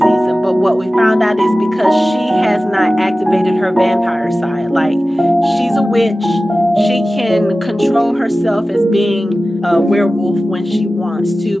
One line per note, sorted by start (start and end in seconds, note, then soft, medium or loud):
0.01 3.72 B2 medium
0.01 1.82 D#5 soft
0.01 1.82 F#5 medium
0.01 0.97 A#5 medium
0.50 1.37 F#3 soft
0.93 2.76 F#4 soft
0.93 1.37 B5 medium
1.38 2.29 F#3 soft
1.38 1.87 B5 medium
1.84 2.77 D#4 soft
1.84 3.72 D#5 medium
1.84 2.28 F#5 medium
1.84 2.33 A#5 medium
2.29 3.25 F#3 soft
2.29 2.75 F#5 medium
2.77 3.72 D#4 soft
2.77 3.28 F#5 medium
3.26 3.74 F#3 soft
3.26 3.72 G#5 medium
3.75 7.76 A#2 soft
3.75 6.74 C#5 soft
3.75 5.17 F5 soft
3.75 6.74 A#5 medium
4.23 5.17 F3 soft
4.70 6.73 C#4 soft
5.18 6.22 F3 soft
5.18 5.43 F5 soft
5.43 5.68 G#5 soft
5.70 6.75 G#3 soft
5.70 6.20 G5 soft
6.23 7.28 F3 soft
6.23 6.49 G#5 soft
6.50 6.75 F5 soft
6.76 7.77 G#3 soft
6.76 7.26 D#5 soft
7.29 7.78 F3 soft
7.29 7.76 C#5 soft
7.79 11.56 A#2 soft
7.79 9.71 C#4 soft
7.79 8.80 G#4 soft
8.30 9.28 F3 soft
8.74 9.76 A#4 medium
8.80 9.76 G#3 soft
9.29 10.22 F3 soft
9.71 11.56 F4 medium
9.76 10.69 G#3 soft
9.76 11.56 C#4 soft
10.24 11.16 F3 soft
10.71 11.56 G#3 soft
11.18 11.56 F3 soft